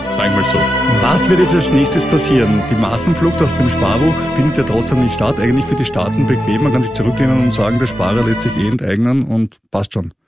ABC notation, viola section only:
X:1
M:3/4
L:1/16
Q:1/4=62
K:C
V:1 name="Viola section"
B6 A2 G2 F2 | E8 ^G4 | A4- A B c2 B4 |]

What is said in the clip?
Sagen wir mal so. Was wird jetzt als nächstes passieren? Die Massenflucht aus dem Sparbuch findet ja trotzdem nicht statt. Eigentlich für die Staaten bequem. Man kann sich zurücklehnen und sagen, der Sparer lässt sich eh enteignen und passt schon.